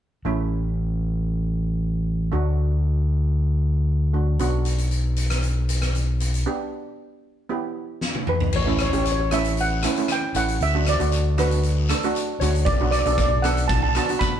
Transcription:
0.25 fingered electric bass A1, steel pan A3 C#4 E4
2.32 fingered electric bass D2, steel pan A3 D4 F#4
4.13 steel pan A3 D4 F#4
4.39 fingered electric bass B1, steel pan B3 D4 F#4, closed hi-hat
4.65 closed hi-hat
4.78 closed hi-hat
4.91 closed hi-hat
5.16 closed hi-hat
5.30 cross-stick, closed hi-hat
5.43 closed hi-hat
5.69 closed hi-hat
5.82 cross-stick, closed hi-hat
5.95 closed hi-hat
6.20 closed hi-hat
6.34 closed hi-hat
6.46 steel pan B3 D4 G4
7.49 steel pan B3 E4 G4
8.01 snare
8.15 high tom
8.27 steel pan B4, mid tom
8.40 floor tom
8.53 fingered electric bass A1, steel pan C#5, crash, long guiro
8.66 steel pan A3 C#4 E4
8.79 steel pan C#5, cross-stick, closed hi-hat
8.89 fingered electric bass A1, steel pan A3 C#4 G4 C#5, closed hi-hat
8.98 steel pan C#5
9.04 steel pan C#5, closed hi-hat, short guiro
9.12 steel pan C#5
9.20 steel pan C#5
9.31 steel pan A3 C#4 E4 E5, cross-stick, closed hi-hat
9.44 closed hi-hat
9.57 steel pan F#5, closed hi-hat, long guiro
9.82 steel pan A3 C#4 E4, cross-stick, closed hi-hat, short guiro
9.96 steel pan A3 C#4 E4, closed hi-hat
10.08 steel pan G5, cross-stick, closed hi-hat, short guiro
10.35 fingered electric bass A1, steel pan A3 C#4 E4 F#5, closed hi-hat, short guiro
10.48 closed hi-hat
10.60 fingered electric bass D2, steel pan E5, closed hi-hat, long guiro
10.75 steel pan A3 D4 F#4
10.86 steel pan D5, cross-stick, closed hi-hat
11.00 fingered electric bass D2, steel pan A3 D4 F#4, closed hi-hat
11.12 closed hi-hat, short guiro
11.38 steel pan A3 D4 F#4 B4, cross-stick, closed hi-hat
11.51 closed hi-hat
11.63 closed hi-hat, long guiro
11.89 steel pan A3 D4 A4, cross-stick, closed hi-hat, short guiro
12.03 steel pan A3 D4 F#4, closed hi-hat
12.15 closed hi-hat, short guiro
12.40 fingered electric bass D2, steel pan A3 D4 F#4 C#5, closed hi-hat, short guiro
12.55 closed hi-hat
12.65 fingered electric bass B1, steel pan D5, kick, closed hi-hat, long guiro
12.81 steel pan B3 D4 F#4
12.91 steel pan D5, cross-stick, closed hi-hat
12.99 steel pan D5
13.06 fingered electric bass B1, steel pan B3 D4 A4 D5, closed hi-hat
13.13 steel pan D5
13.18 steel pan D5, kick, closed hi-hat, short guiro
13.28 steel pan D5
13.42 steel pan B3 D4 A4 F#5, cross-stick, closed hi-hat
13.57 closed hi-hat
13.68 steel pan A5, kick, closed hi-hat, long guiro
13.75 steel pan A5
13.83 steel pan A5
13.89 steel pan A5
13.95 steel pan B3 D4 F#4 A5, cross-stick, closed hi-hat, short guiro
14.06 steel pan B3 D4 A5, closed hi-hat
14.10 steel pan F#4
14.19 steel pan B5, kick, cross-stick, closed hi-hat, short guiro

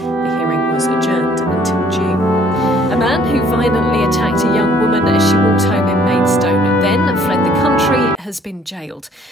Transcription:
0.01 tuba E2, trombone B3, trumpet G4
0.39 trombone E4
0.74 trombone C4, trumpet E4
1.10 trombone B3
1.46 tuba F#2, trombone A3, trumpet D4 F#4
1.82 trombone G3
2.17 trombone A3, trumpet C4 A4
2.54 tuba C2, trombone C4
2.89 tuba D#2, trombone B3, trumpet B3 F#4
3.25 trombone A3
3.60 trombone B3, trumpet F#4 B4
3.96 trombone F#3
4.30 tuba E2, trombone G3, trumpet E4 B4
4.67 trombone B3
5.02 tuba G2, trombone E4, trumpet G4
5.38 trombone B3
5.72 tuba F#2, trombone B3, trumpet D4 D5
6.08 tuba B2
6.42 tuba G2, trumpet B4
6.79 tuba F#2
7.14 tuba E2, trombone C#4, trumpet E4 A4
7.50 tuba D2
7.86 tuba E2, trumpet G4

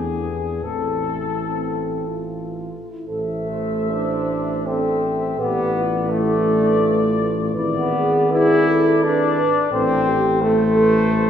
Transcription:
Already playing: tuba E2, trombone E3, euphonium B3, french horn section D4, trumpet section G#4
0.62 tuba A1, trombone E3, euphonium A3, french horn section C4, trumpet section A4
1.46 french horn section C4
2.07 french horn section F4
2.89 french horn section E4
3.07 tuba A1, french horn section A4, euphonium C5, trumpet section E5
3.28 trombone A3
3.49 french horn section C5
3.90 trombone D4
4.66 trombone C4, french horn section A4, euphonium C5, trumpet section E5
5.39 tuba A1, trombone B3, french horn section G4, euphonium B4, trumpet section D5
5.74 french horn section F4
6.09 trombone A3, french horn section E4, euphonium B4, trumpet section D5
6.45 french horn section D4
6.81 french horn section F4
7.54 tuba G#1, french horn section E4, euphonium B4, trumpet section D5
7.73 trombone B3
7.92 french horn section G#4
8.31 trombone E4, french horn section G#4, euphonium B4, trumpet section D5
8.68 french horn section A4
9.03 trombone D4, french horn section B4, euphonium B4, trumpet section D5
9.72 tuba A1, trombone C4, euphonium A4, trumpet section C5, french horn section C5
10.07 french horn section G4
10.41 trombone A3, french horn section A4, euphonium A4, trumpet section C5
10.76 french horn section B4
11.12 french horn section C5

